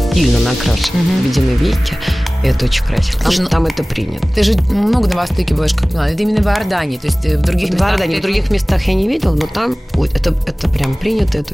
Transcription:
Already playing: D4 F4 A4 A#4 D5 F5
0.12 A1, kick, downlifter
0.66 C2, kick
0.84 finger snap
1.37 kick
1.55 A1
1.73 kick
2.08 A1, kick
2.26 C2, finger snap
2.62 E1
2.98 F1, kick
3.52 G1, kick
3.70 finger snap
4.23 kick
4.41 C2
4.58 kick
4.93 A1, kick
5.12 finger snap
5.30 kick
5.48 A#1, kick
5.83 kick
6.37 A1, kick
6.56 finger snap
7.08 kick
7.27 C2
7.44 kick
7.79 A1, kick
7.98 finger snap
8.33 F#1
8.69 G1, kick
9.23 A#1, kick
9.41 finger snap
9.94 kick
10.12 F1
10.65 G1, kick
10.84 finger snap
11.19 G#1, kick

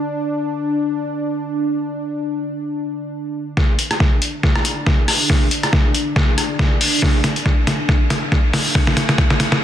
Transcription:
Already playing: D4
3.57 D4, kick, snare
3.79 closed hi-hat
3.91 cross-stick, closed hi-hat
4.00 kick, snare
4.22 closed hi-hat
4.43 kick, snare
4.55 cross-stick
4.65 closed hi-hat
4.87 kick, snare
5.08 cross-stick, open hi-hat
5.30 kick, snare
5.51 closed hi-hat
5.63 cross-stick, closed hi-hat
5.73 kick, snare
5.95 closed hi-hat
6.16 kick, snare
6.38 cross-stick, closed hi-hat
6.59 kick, snare
6.81 open hi-hat
7.02 kick, snare
7.24 snare, closed hi-hat
7.36 closed hi-hat
7.46 kick, snare
7.67 snare, closed hi-hat
7.89 kick, snare
8.10 snare, closed hi-hat
8.32 kick, snare
8.53 snare, open hi-hat
8.75 kick, snare
8.87 snare
8.97 snare, closed hi-hat
9.09 snare, closed hi-hat
9.18 kick, snare
9.30 snare
9.40 snare, closed hi-hat
9.52 snare

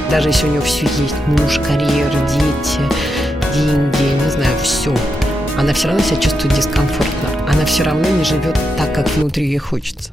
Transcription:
Already playing: B2 F#3 B3 D#4 F#4 G#4 D#5 F#5
0.09 B1 B3 D#4 F#4 G#4 D#5, closed hi-hat
0.35 B1 B3 F#4 G#4 D#5, kick, closed hi-hat
0.60 A#1 B3 D#4 F#4 G#4 D#5, closed hi-hat
0.85 B1 G#3 B3 F#4 G#4 D#5, snare, closed hi-hat
1.11 B1 B3 D#4 F#4 G#4 D#5, closed hi-hat
1.37 C#2 C#3 E3 B3 E4 G#4 C#5, kick, closed hi-hat
1.63 B3 C#4 E4 G#4 C#5, closed hi-hat
1.88 C#2 B3 E4 G#4 C#5, snare, closed hi-hat
2.14 C#2 B3 C#4 E4 G#4 C#5, closed hi-hat
2.39 C#2 B3 C#4 E4 G#4 C#5, kick, closed hi-hat
2.65 B1 B3 C#4 E4 G#4 D#5, closed hi-hat
2.90 C#2 B3 E4 G#4 A#4, snare, closed hi-hat
3.16 C#2 B3 C#4 E4 G#4 C#5, closed hi-hat
3.41 F#1 E3 A#3 E4 F#4 C#5, kick, closed hi-hat
3.67 A#3 C#4 E4 F#4 C#5, closed hi-hat
3.93 F#1 A#3 E4 F#4 C#5, snare, closed hi-hat
4.18 F#1 A#3 B3 E4 F#4 C#5, closed hi-hat
4.32 C#4
4.44 F#1 A#3 E4 F#4 C#5, kick, closed hi-hat
4.70 E1 A#3 C#4 E4 F#4 C#5, closed hi-hat
4.95 F#1 G#3 A#3 E4 F#4 C#5, snare, closed hi-hat
5.21 G#1 G#2 B3 E4 G#4 D#5, kick, closed hi-hat
5.48 B3 D#4, closed hi-hat
5.73 B3 D#4 E4 G#4 D#5, closed hi-hat
5.99 G#1 B3 E4 G#4 D#5, snare, closed hi-hat
6.24 G#1 B3 D#4 E4 G#4 D#5, kick, closed hi-hat
6.50 G#1 B3 E4 G#4 D#5, kick, closed hi-hat
6.75 A#1 B3 D#4 E4 G#4 F#5, kick, closed hi-hat
7.01 G#1 G#3 B3 E4 G#4 D#5, snare, closed hi-hat
7.26 G#1 B3 D#4 E4 G#4 D#5, closed hi-hat
7.53 B1 B2 F#3 B3 D#4 F#4 G#4 D#5, kick, closed hi-hat
7.78 B3 D#4 F#4 G#4 D#5, closed hi-hat
8.03 B1 B3 F#4 G#4 D#5, snare, closed hi-hat
8.29 B1 B3 D#4 F#4 G#4 D#5, closed hi-hat
8.54 B1 B3 F#4 G#4 D#5, kick, closed hi-hat
8.80 A#1 B3 D#4 F#4 G#4 D#5, closed hi-hat
9.06 B1 G#3 B3 F#4 G#4 D#5, snare, closed hi-hat

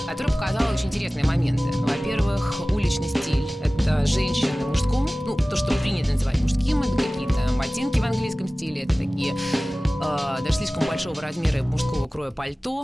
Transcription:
Already playing: A#2 D#3 F#3 C#4 B4 B5
0.28 D#5 D#6, kick, closed hi-hat
0.46 B1, closed hi-hat
0.59 B1, snare, closed hi-hat
0.92 A#1, closed hi-hat
1.11 closed hi-hat
1.21 B1 A#2 D3 F#3, kick, closed hi-hat
1.25 D#3 C#4
1.56 B4 B5, closed hi-hat
1.72 A#1, closed hi-hat
1.85 A#4 A#5, snare, closed hi-hat
2.04 C#5 C#6, muted upright bass stroke
2.19 A#1 B4 B5, kick, closed hi-hat
2.37 closed hi-hat
2.52 closed hi-hat
2.69 kick, closed hi-hat
2.82 C#2 A#4 A#5, kick, closed hi-hat
3.02 closed hi-hat
3.15 snare, closed hi-hat
3.33 kick, closed hi-hat
3.49 closed hi-hat
3.65 kick, closed hi-hat
3.75 D3 F#3 A3, kick
3.79 G1 B3, closed hi-hat
4.11 B4 B5, closed hi-hat
4.28 F#1, closed hi-hat
4.43 A4 A5, snare, closed hi-hat
4.60 C#5 C#6, muted upright bass stroke, closed hi-hat
4.74 G1 B4 B5, kick, closed hi-hat
4.92 closed hi-hat
5.07 closed hi-hat
5.38 D5 D6, kick, closed hi-hat
5.57 B1, closed hi-hat
5.70 B1, snare, closed hi-hat
6.03 F#1, closed hi-hat
6.21 closed hi-hat
6.33 G1 D3 F#3 A3, kick, closed hi-hat
6.37 B3
6.67 B4 B5, closed hi-hat
6.83 F#1, closed hi-hat
6.98 A4 A5, snare, closed hi-hat
7.15 C#5 C#6, muted upright bass stroke
7.30 F#1 B4 B5, kick, closed hi-hat
7.48 closed hi-hat
7.62 closed hi-hat
7.81 closed hi-hat
7.94 B1 A4 A5, kick, closed hi-hat
8.13 closed hi-hat
8.25 D3 F#3 A3 B3
8.88 A#2 D#3 F#3, kick, closed hi-hat
8.93 C4
8.99 C#4
9.21 B4 B5, closed hi-hat
9.38 closed hi-hat
9.52 A#4 A#5, snare, closed hi-hat
9.71 C#5 C#6, closed hi-hat
9.85 B4 B5, kick, closed hi-hat
10.03 closed hi-hat
10.18 closed hi-hat
10.36 closed hi-hat
10.49 D#5 D#6, kick, closed hi-hat
10.68 closed hi-hat
10.81 snare, closed hi-hat
11.15 closed hi-hat
11.32 closed hi-hat
11.45 B1, kick, closed hi-hat
11.78 B4 B5, closed hi-hat
11.94 A#1, closed hi-hat

